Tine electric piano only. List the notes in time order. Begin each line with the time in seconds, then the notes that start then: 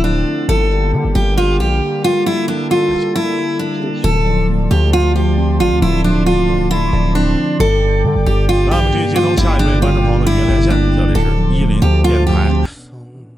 4.04 D3
4.26 F3
4.49 A3
4.71 D3
4.93 D3
5.15 F3
5.38 C4
5.82 D3
6.04 F3
6.27 A3
6.49 D3
6.71 D3
6.93 F3
7.15 C4
7.60 G2
7.82 D3
8.04 G3
8.27 G2
8.48 G2
8.71 D3
8.93 A#3
9.37 G2
9.60 D3
9.82 G3
10.04 G2
10.26 G2
10.49 D3
10.71 A#3
11.15 D3
11.37 F3
11.60 A3
11.82 D3
12.04 D3
12.26 F3
12.49 C4